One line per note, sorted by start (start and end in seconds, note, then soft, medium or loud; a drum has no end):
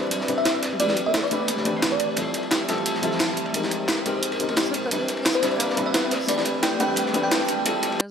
0.00 0.28 G3 medium
0.00 0.29 C4 medium
0.00 2.14 C4 medium
0.00 0.29 D4 medium
0.00 0.29 E4 medium
0.00 0.62 E4 medium
0.00 0.29 B4 medium
0.00 2.15 B4 medium
0.00 2.15 D5 medium
0.00 ride soft
0.11 closed hi-hat medium
0.11 ride medium
0.21 snare soft
0.28 0.62 G3 medium
0.28 0.62 C4 medium
0.28 0.62 D4 medium
0.28 0.62 E4 medium
0.28 0.62 B4 medium
0.28 closed hi-hat medium
0.28 ride medium
0.38 0.58 E5 medium
0.38 ride soft
0.45 snare loud
0.45 snare medium
0.45 closed hi-hat medium
0.45 ride medium
0.62 3.51 A3 medium
0.62 2.15 G4 medium
0.62 snare medium
0.62 closed hi-hat medium
0.62 ride medium
0.79 1.29 A3 medium
0.79 1.29 C4 medium
0.79 1.30 D4 medium
0.79 1.30 G4 medium
0.79 1.30 B4 medium
0.79 0.86 D5 medium
0.79 closed hi-hat medium
0.79 ride medium
0.88 0.94 D5 medium
0.88 snare soft
0.96 closed hi-hat medium
0.96 ride medium
1.06 1.22 E5 medium
1.14 snare loud
1.14 closed hi-hat medium
1.14 ride medium
1.23 1.44 D5 medium
1.31 1.63 A3 medium
1.31 1.64 C4 medium
1.31 1.64 D4 medium
1.31 1.64 G4 medium
1.31 1.64 B4 loud
1.31 closed hi-hat medium
1.31 ride medium
1.48 closed hi-hat medium
1.48 ride medium
1.57 snare soft
1.65 2.15 A3 medium
1.65 2.15 C4 medium
1.65 2.15 D4 medium
1.65 2.16 G4 medium
1.65 2.16 B4 medium
1.65 closed hi-hat medium
1.65 ride medium
1.82 snare loud
1.82 closed hi-hat medium
1.82 ride medium
1.91 2.17 D5 medium
1.91 ride soft
2.00 closed hi-hat medium
2.00 ride medium
2.16 3.53 F3 medium
2.16 2.66 G3 medium
2.16 2.67 C4 medium
2.16 2.67 E4 medium
2.16 2.67 F4 medium
2.16 4.89 G4 medium
2.16 2.68 A4 medium
2.16 3.53 E5 medium
2.16 closed hi-hat medium
2.16 ride medium
2.34 closed hi-hat medium
2.34 ride medium
2.43 ride soft
2.51 snare loud
2.51 closed hi-hat medium
2.51 ride medium
2.68 3.00 G3 medium
2.68 3.01 C4 medium
2.68 3.01 E4 medium
2.68 3.01 F4 medium
2.68 3.01 A4 medium
2.68 snare medium
2.68 closed hi-hat medium
2.68 ride medium
2.78 ride soft
2.86 closed hi-hat medium
2.86 ride medium
2.95 snare soft
3.02 3.52 G3 medium
3.02 3.52 C4 medium
3.02 3.52 E4 medium
3.02 3.53 F4 medium
3.02 3.53 A4 loud
3.02 closed hi-hat medium
3.02 ride medium
3.11 snare soft
3.19 snare loud
3.19 closed hi-hat medium
3.19 ride medium
3.29 snare medium
3.37 closed hi-hat medium
3.37 ride medium
3.46 ride soft
3.53 4.03 G#3 medium
3.53 4.90 G#3 medium
3.53 4.04 C4 medium
3.53 4.04 D#4 medium
3.53 4.04 G4 medium
3.53 4.90 A#4 medium
3.53 4.05 A#4 medium
3.53 4.90 C5 medium
3.53 closed hi-hat medium
3.53 ride medium
3.63 snare soft
3.71 closed hi-hat medium
3.71 ride medium
3.88 snare loud
3.88 closed hi-hat medium
3.88 ride medium
4.05 4.38 G#3 medium
4.05 4.38 C4 medium
4.05 4.38 D#4 medium
4.05 4.38 G4 medium
4.05 4.39 A#4 loud
4.05 closed hi-hat medium
4.05 ride medium
4.23 closed hi-hat medium
4.23 ride medium
4.32 ride medium
4.40 4.46 G#3 medium
4.40 4.47 C4 medium
4.40 4.47 D#4 medium
4.40 4.48 G4 medium
4.40 4.48 A#4 medium
4.40 closed hi-hat medium
4.48 4.89 G#3 medium
4.48 4.89 C4 medium
4.48 4.89 D#4 medium
4.48 4.90 G4 medium
4.48 4.90 A#4 medium
4.48 ride medium
4.56 snare loud
4.56 closed hi-hat medium
4.56 ride medium
4.74 closed hi-hat medium
4.74 ride medium
4.90 5.40 G3 medium
4.90 5.41 C4 medium
4.90 7.63 C4 medium
4.90 5.41 D4 medium
4.90 6.10 E4 medium
4.90 5.41 E4 medium
4.90 7.63 B4 medium
4.90 5.42 B4 medium
4.90 6.10 D5 medium
4.90 closed hi-hat medium
4.90 ride medium
4.90 riser medium
5.08 closed hi-hat medium
5.08 ride medium
5.17 ride soft
5.25 snare loud
5.25 closed hi-hat medium
5.25 ride medium
5.35 5.55 C5 medium
5.42 5.75 G3 medium
5.42 5.75 C4 medium
5.42 5.75 D4 medium
5.42 5.75 E4 medium
5.42 5.75 B4 medium
5.42 snare medium
5.42 closed hi-hat medium
5.42 ride medium
5.51 ride soft
5.60 closed hi-hat medium
5.60 ride medium
5.70 snare soft
5.76 6.10 G3 medium
5.76 6.10 C4 medium
5.76 6.10 D4 medium
5.76 6.11 E4 medium
5.76 6.11 B4 loud
5.76 closed hi-hat medium
5.76 ride medium
5.86 6.07 E5 medium
5.86 ride soft
5.94 snare loud
5.94 closed hi-hat medium
5.94 ride medium
6.11 7.64 A3 medium
6.11 8.01 G4 medium
6.11 7.64 D5 medium
6.11 snare medium
6.11 closed hi-hat medium
6.11 ride medium
6.27 6.77 A3 medium
6.27 6.78 C4 medium
6.27 6.78 D4 medium
6.27 6.78 G4 medium
6.27 6.79 B4 medium
6.27 6.35 D5 medium
6.27 closed hi-hat medium
6.27 ride medium
6.38 6.43 D5 medium
6.38 snare soft
6.45 closed hi-hat medium
6.45 ride medium
6.63 6.78 G5 medium
6.63 snare loud
6.63 closed hi-hat medium
6.63 ride medium
6.79 7.12 A3 medium
6.79 7.12 C4 medium
6.79 7.12 D4 medium
6.79 7.12 G4 medium
6.79 7.13 B4 loud
6.79 7.01 G5 medium
6.79 closed hi-hat medium
6.79 ride medium
6.96 closed hi-hat medium
6.96 ride medium
7.06 snare soft
7.13 7.63 A3 medium
7.13 7.64 C4 medium
7.13 7.64 D4 medium
7.13 7.64 G4 medium
7.13 7.65 B4 loud
7.13 closed hi-hat medium
7.13 ride medium
7.23 7.58 G5 medium
7.31 snare loud
7.31 closed hi-hat medium
7.31 ride medium
7.41 ride soft
7.48 closed hi-hat medium
7.48 ride medium
7.64 8.01 F3 medium
7.64 8.01 G3 medium
7.64 8.01 A3 medium
7.64 8.01 C4 medium
7.64 8.01 E4 medium
7.64 8.01 F4 medium
7.64 8.01 A4 medium
7.64 8.01 E5 medium
7.64 closed hi-hat medium
7.64 ride medium
7.83 closed hi-hat medium
7.83 ride medium
7.92 ride soft